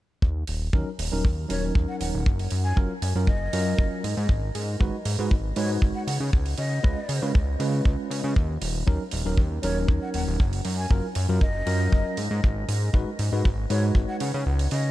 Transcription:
0.22 analog synth bass D#2, kick
0.47 analog synth bass D#1, open hi-hat
0.73 analog synth bass D#2, tine electric piano F#3 C#4 D#4 A#4, kick
0.99 analog synth bass D#1, open hi-hat
1.12 analog synth bass D#1, tine electric piano F#3 C#4 D#4 A#4
1.25 analog synth bass D#2, kick
1.49 analog synth bass D#1, tine electric piano F#3 C#4 D#4 A#4, flute C#5, open hi-hat
1.75 analog synth bass D#2, kick
1.88 flute F#5
2.00 analog synth bass D#1, flute F#5, open hi-hat
2.14 analog synth bass D#1
2.26 analog synth bass F#1, kick
2.39 open hi-hat
2.51 analog synth bass F#2, open hi-hat
2.64 flute G#5
2.76 analog synth bass F#1, tine electric piano F#3 C#4 F4 A#4, kick
3.02 analog synth bass F#2, open hi-hat
3.15 analog synth bass F#2, tine electric piano F#3 C#4 F4 A#4
3.27 analog synth bass F#1, flute D#5, kick
3.53 analog synth bass F#2, tine electric piano F#3 C#4 F4 A#4, open hi-hat
3.79 analog synth bass F#1, kick
4.04 analog synth bass G#2, open hi-hat
4.17 analog synth bass G#2
4.29 analog synth bass G#1, kick
4.55 analog synth bass G#2, open hi-hat
4.80 analog synth bass G#1, tine electric piano G#3 D#4 F#4 B4, kick
5.05 analog synth bass G#2, open hi-hat
5.19 analog synth bass G#2, tine electric piano G#3 D#4 F#4 B4
5.31 analog synth bass G#1, kick
5.56 analog synth bass G#2, tine electric piano G#3 D#4 F#4 B4, flute C#5, open hi-hat
5.82 analog synth bass G#1, kick
5.95 flute F#5
6.07 analog synth bass C#3, flute F#5, open hi-hat
6.20 analog synth bass C#3
6.33 analog synth bass C#2, kick
6.46 open hi-hat
6.58 analog synth bass C#3, flute D#5, open hi-hat
6.83 analog synth bass C#2, tine electric piano G#3 C#4 F4 B4, kick
7.09 analog synth bass C#3, open hi-hat
7.22 analog synth bass C#3, tine electric piano G#3 C#4 F4 B4
7.35 analog synth bass C#2, kick
7.59 analog synth bass C#3, tine electric piano G#3 C#4 F4 B4, open hi-hat
7.85 analog synth bass C#2, kick
8.10 analog synth bass C#3, open hi-hat
8.24 analog synth bass C#3
8.36 analog synth bass D#2, kick
8.62 analog synth bass D#1, open hi-hat
8.86 analog synth bass D#2, tine electric piano F#3 C#4 D#4 A#4, kick
9.11 analog synth bass D#1, open hi-hat
9.25 analog synth bass D#1, tine electric piano F#3 C#4 D#4 A#4
9.37 analog synth bass D#2, kick
9.62 analog synth bass D#1, tine electric piano F#3 C#4 D#4 A#4, flute C#5, open hi-hat
9.88 analog synth bass D#2, kick
10.02 flute F#5
10.14 analog synth bass D#1, flute F#5, open hi-hat
10.27 analog synth bass D#1
10.40 analog synth bass F#1, kick
10.53 open hi-hat
10.65 analog synth bass F#2, open hi-hat
10.78 flute G#5
10.90 analog synth bass F#1, tine electric piano F#3 C#4 F4 A#4, kick
11.15 analog synth bass F#2, open hi-hat
11.29 analog synth bass F#2, tine electric piano F#3 C#4 F4 A#4
11.41 analog synth bass F#1, flute D#5, kick
11.66 analog synth bass F#2, tine electric piano F#3 C#4 F4 A#4, open hi-hat
11.92 analog synth bass F#1, kick
12.17 analog synth bass G#2, open hi-hat
12.31 analog synth bass G#2
12.44 analog synth bass G#1, kick
12.68 analog synth bass G#2, open hi-hat
12.93 analog synth bass G#1, tine electric piano G#3 D#4 F#4 B4, kick
13.19 analog synth bass G#2, open hi-hat
13.32 analog synth bass G#2, tine electric piano G#3 D#4 F#4 B4
13.45 analog synth bass G#1, kick
13.70 analog synth bass G#2, tine electric piano G#3 D#4 F#4 B4, flute C#5, open hi-hat
13.95 analog synth bass G#1, kick
14.09 flute F#5
14.20 analog synth bass C#3, flute F#5, open hi-hat
14.34 analog synth bass C#3
14.46 analog synth bass C#2
14.59 open hi-hat
14.71 analog synth bass C#3, flute D#5, open hi-hat

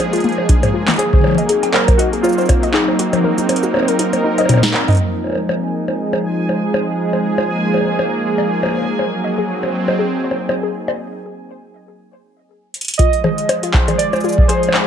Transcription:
Already playing: analog synth pad F3 G#3 A#3 D#4 G#4
0.13 synth arpeggio sound F4, closed hi-hat
0.16 closed hi-hat
0.20 closed hi-hat
0.24 synth arpeggio sound A#3, closed hi-hat
0.29 closed hi-hat
0.32 closed hi-hat
0.38 high bongo
0.49 synth arpeggio sound D4, kick, closed hi-hat
0.63 closed hi-hat, high tom, high bongo
0.74 synth arpeggio sound F4
0.88 synth arpeggio sound A#3, clap, closed hi-hat, high tom
0.91 closed hi-hat
0.94 closed hi-hat
0.96 synth keys G#4, closed hi-hat
0.99 analog synth pad F#3, closed hi-hat, high bongo
1.13 synth arpeggio sound C5, kick, high tom
1.16 high tom
1.19 high tom
1.21 high tom
1.24 high tom, high bongo
1.27 high tom, high bongo
1.30 high tom, high bongo
1.32 high tom, high bongo
1.35 synth arpeggio sound D#5, closed hi-hat, high bongo
1.40 analog synth pad C4
1.49 synth arpeggio sound G#4, closed hi-hat
1.63 closed hi-hat, high bongo
1.73 synth keys A#4, synth arpeggio sound C5, clap
1.88 kick, closed hi-hat, high bongo
1.97 synth keys F#4, synth arpeggio sound D#5, closed hi-hat
2.13 synth arpeggio sound G#4, closed hi-hat
2.22 synth keys F4, high bongo, cabasa
2.29 cabasa
2.32 cabasa
2.38 synth arpeggio sound C5, cabasa
2.41 cabasa
2.45 kick, closed hi-hat, high bongo, cabasa
2.63 synth arpeggio sound D#5, closed hi-hat
2.73 synth keys D#4, synth arpeggio sound G#4, clap
2.88 high bongo
2.99 synth arpeggio sound F#4, closed hi-hat
3.10 analog synth pad A#4, closed hi-hat, high tom, high bongo
3.24 synth arpeggio sound A#4
3.38 synth arpeggio sound D#4, closed hi-hat, cabasa
3.49 closed hi-hat, high bongo
3.56 closed hi-hat
3.63 synth arpeggio sound F#4, cabasa
3.74 high bongo
3.77 high bongo
3.80 high bongo
3.83 high bongo
3.85 synth arpeggio sound A#4, closed hi-hat, high bongo
3.99 synth arpeggio sound D#4, closed hi-hat
4.13 closed hi-hat, high bongo
4.24 synth arpeggio sound D#4
4.38 synth arpeggio sound D#5, closed hi-hat, high bongo
4.41 high bongo
4.45 closed hi-hat, mid tom, high bongo
4.49 synth arpeggio sound D#4, high bongo
4.54 high bongo
4.57 high bongo
4.63 synth arpeggio sound D#4, snare, closed hi-hat
4.74 clap, high bongo
4.88 synth arpeggio sound D#4, closed hi-hat, mid tom
4.90 closed hi-hat
4.92 closed hi-hat
4.95 closed hi-hat
4.97 analog synth pad F3, synth texture G#5, closed hi-hat
5.15 analog synth pad G#3
5.24 high bongo
5.27 high bongo
5.30 high bongo
5.33 high bongo
5.35 high bongo
5.49 high bongo
5.88 analog synth pad G#4, high bongo
6.13 high bongo
6.49 high bongo
6.74 high bongo
7.13 high bongo
7.35 analog synth pad A#3, high bongo
7.74 high bongo
7.78 high bongo
7.85 high bongo
7.88 high bongo
7.91 high bongo
7.94 high bongo
7.96 high bongo
7.99 high bongo
8.38 high bongo
8.63 high bongo
8.66 high bongo
8.71 high bongo
8.74 high bongo
8.78 high bongo
8.81 high bongo
8.85 high bongo
8.99 analog synth pad F#3, synth arpeggio sound C5, high bongo
9.24 synth arpeggio sound D#5
9.38 analog synth pad C4, synth arpeggio sound G#4
9.63 synth arpeggio sound C5, high bongo
9.88 synth arpeggio sound D#5, high bongo
9.99 synth arpeggio sound G#4
10.24 synth arpeggio sound C5
10.31 high bongo
10.49 synth arpeggio sound D#5, high bongo
10.63 synth arpeggio sound G#4
10.88 synth arpeggio sound C5, high bongo
12.74 closed hi-hat
12.81 closed hi-hat
12.85 closed hi-hat
12.88 closed hi-hat
12.91 closed hi-hat
12.94 closed hi-hat
12.96 synth keys D#5, kick, closed hi-hat
12.99 analog synth pad F3, synth arpeggio sound F4, closed hi-hat
13.08 analog synth pad G#3
13.13 closed hi-hat
13.24 synth arpeggio sound G#4, high tom, high bongo
13.38 closed hi-hat
13.43 analog synth pad G#4
13.49 synth arpeggio sound C5, closed hi-hat, high bongo
13.63 synth arpeggio sound F4, closed hi-hat
13.73 synth keys C5, kick, clap
13.88 synth arpeggio sound G#4, closed hi-hat, high tom, high bongo
13.98 synth keys D5, closed hi-hat
14.13 synth arpeggio sound C5, high bongo, cabasa
14.16 cabasa
14.20 cabasa
14.24 synth arpeggio sound F4, cabasa
14.29 cabasa
14.32 cabasa
14.38 kick
14.48 synth arpeggio sound G#4, synth keys C5, closed hi-hat, high bongo
14.63 closed hi-hat
14.69 high bongo
14.74 synth arpeggio sound C5, clap

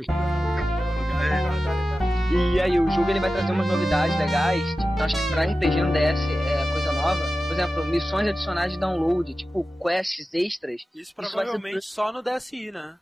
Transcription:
0.08 fingered electric bass D2, grand piano F3 F4 F5, trumpet F4
0.43 grand piano A3 A4 A5
0.61 fingered electric bass A1, grand piano F4 F5 F6
0.79 trumpet C5
0.96 grand piano C4 C5 C6
1.13 fingered electric bass D2
1.31 grand piano F#3 F#4 F#5
1.49 trumpet A#4
1.66 grand piano A#3 A#4 A#5, trumpet G#4
2.00 fingered electric bass A#1, grand piano F#3 F#4 F#5, trumpet F#4
2.34 grand piano C4 C5 C6
2.52 fingered electric bass G1
2.69 grand piano G4 G5 G6
2.87 grand piano G3 G4 G5, trumpet F4
3.22 grand piano A#3 A#4 A#5
3.38 fingered electric bass G2, grand piano G4 G5 G6
3.57 trumpet C5
3.74 grand piano D4 D5 D6
3.91 fingered electric bass E2
4.08 grand piano G3 G4 G5
4.27 trumpet A#4
4.43 grand piano A#3 A#4 A#5
4.77 fingered electric bass A1, grand piano G3 G4 G5
4.97 trumpet A4
5.13 grand piano E4 E5 E6, trumpet C#5
5.29 fingered electric bass D2
5.47 grand piano F#4 F#5 F#6
5.64 fingered electric bass D2, grand piano D3 A#3 C4 D4 F4 F#4, trumpet D5

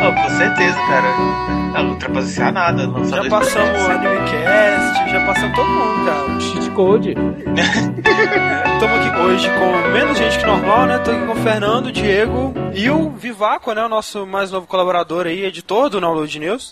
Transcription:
Already playing: upright bass B1, fiddle D4, pedal steel guitar F#5
0.16 fiddle E4, pedal steel guitar G5
0.26 upright bass E1, hollow-body jazz guitar D3 F#3 A3 D4 F#4 B4, fiddle D4, pedal steel guitar F#5
0.57 upright bass F#1, hollow-body jazz guitar D3 F#3 A3 D4 F#4 B4, fiddle F#4, pedal steel guitar A5
0.76 fiddle F#4, pedal steel guitar B5
0.86 upright bass A1, hollow-body jazz guitar D3 F#3 A3 D4 F#4 B4
1.16 upright bass B1, hollow-body jazz guitar D3 F#3 A3 D4 F#4 B4
1.47 upright bass D2, hollow-body jazz guitar D3 F#3 A3 D4 F#4 B4
1.76 upright bass E2, hollow-body jazz guitar D3 F#3 A3 D4 F#4 B4
2.07 upright bass F#2, hollow-body jazz guitar D3 F#3 A3 D4 F#4 B4
2.36 upright bass A2, hollow-body jazz guitar D3 F#3 A3 D4 F#4 B4
2.66 upright bass B2, hollow-body jazz guitar D3 F#3 A3 D4 F#4 B4
2.96 upright bass F#2, hollow-body jazz guitar D3 F#3 A3 D4 F#4 B4
3.26 upright bass G2, hollow-body jazz guitar G3 B3 E4 G4
3.41 fiddle G3, pedal steel guitar C5
3.46 fiddle A3, pedal steel guitar C#5
3.56 upright bass E2, hollow-body jazz guitar G3 B3 E4 G4, fiddle B3, pedal steel guitar D5
3.75 fiddle D4, pedal steel guitar F#5
3.85 upright bass A1, hollow-body jazz guitar G3 B3 E4 G4
4.05 fiddle B3, pedal steel guitar D5
4.15 upright bass B1, hollow-body jazz guitar G3 B3 E4 G4, fiddle B3, pedal steel guitar E5
4.46 upright bass G1, hollow-body jazz guitar G3 B3 E4 G4, fiddle D4, pedal steel guitar F#5
4.64 fiddle D4, pedal steel guitar F#5
4.75 upright bass A1, hollow-body jazz guitar G3 B3 E4 G4
4.95 fiddle E4, pedal steel guitar G5
5.05 upright bass B1, hollow-body jazz guitar G3 B3 E4 G4, fiddle D4, pedal steel guitar F#5
5.36 upright bass C#2, hollow-body jazz guitar G3 B3 E4 G4, fiddle E4, pedal steel guitar A5
5.54 fiddle G4, pedal steel guitar B5
5.66 upright bass D2, hollow-body jazz guitar G3 B3 E4 G4
5.95 upright bass E2, hollow-body jazz guitar G3 B3 E4 G4
6.26 upright bass F#2, hollow-body jazz guitar G3 B3 E4 G4
6.55 upright bass G2, hollow-body jazz guitar G3 B3 E4 G4
6.85 upright bass D2, hollow-body jazz guitar D3 F#3 A3 D4 F#4 B4
7.15 upright bass E2, hollow-body jazz guitar D3 F#3 A3 D4 F#4 B4
7.34 muted upright bass stroke
7.45 upright bass F#2, hollow-body jazz guitar D3 F#3 A3 D4 F#4 B4
7.75 upright bass B2, hollow-body jazz guitar D3 F#3 A3 D4 F#4 B4
8.05 upright bass A2, hollow-body jazz guitar C#3 E3 A3 C#4 F#4, fiddle F#4, pedal steel guitar A5
8.24 fiddle C#4, pedal steel guitar F#5
8.35 upright bass F#2, hollow-body jazz guitar C#3 E3 A3 C#4 F#4
8.65 upright bass C#2, hollow-body jazz guitar C#3 E3 A3 C#4 F#4, fiddle F#4, pedal steel guitar A5
8.83 fiddle C#4, pedal steel guitar F#5
8.95 upright bass F#1, hollow-body jazz guitar C#3 E3 A3 C#4 F#4
9.13 fiddle B3, pedal steel guitar E5
9.25 upright bass G1, hollow-body jazz guitar G3 B3 E4 G4
9.44 fiddle B3, pedal steel guitar D5, muted upright bass stroke
9.55 upright bass A1, hollow-body jazz guitar G3 B3 E4 G4
9.74 fiddle A3, pedal steel guitar C#5
9.85 upright bass B1, fiddle G3, hollow-body jazz guitar G3 B3 E4 G4, pedal steel guitar B4
10.03 fiddle A3, pedal steel guitar C#5
10.14 upright bass C#2, hollow-body jazz guitar G3 B3 E4 G4, fiddle B3, pedal steel guitar D5
10.44 upright bass D2, hollow-body jazz guitar D3 F#3 A3 D4 F#4 B4, fiddle B3, pedal steel guitar E5
10.63 fiddle B3, pedal steel guitar D5
10.75 upright bass F#2, hollow-body jazz guitar D3 F#3 A3 D4 F#4 B4
11.05 upright bass G2, hollow-body jazz guitar G3 B3 E4 G4
11.22 fiddle A#3, pedal steel guitar C#5, muted upright bass stroke
11.35 upright bass B2, hollow-body jazz guitar G3 B3 E4 G4
11.65 upright bass A2, hollow-body jazz guitar C#3 E3 A3 C#4 F#4
11.95 upright bass D2, hollow-body jazz guitar C#3 E3 A3 C#4 F#4
12.25 upright bass E2, hollow-body jazz guitar C#3 E3 A3 C#4 F#4
12.55 upright bass F#2, hollow-body jazz guitar C#3 E3 A3 C#4 F#4
12.85 upright bass D2, hollow-body jazz guitar D3 F#3 A3 D4 F#4 B4

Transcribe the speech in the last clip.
Oh, com certeza, cara. Não, ultrapassar nada. Já passamos Animecast, já passamos todo mundo, cara. Cheat code. Estamos aqui hoje com menos gente que normal, né? Tô aqui com o Fernando, o Diego e o Vivaco, né? O nosso mais novo colaborador aí, editor do Download News.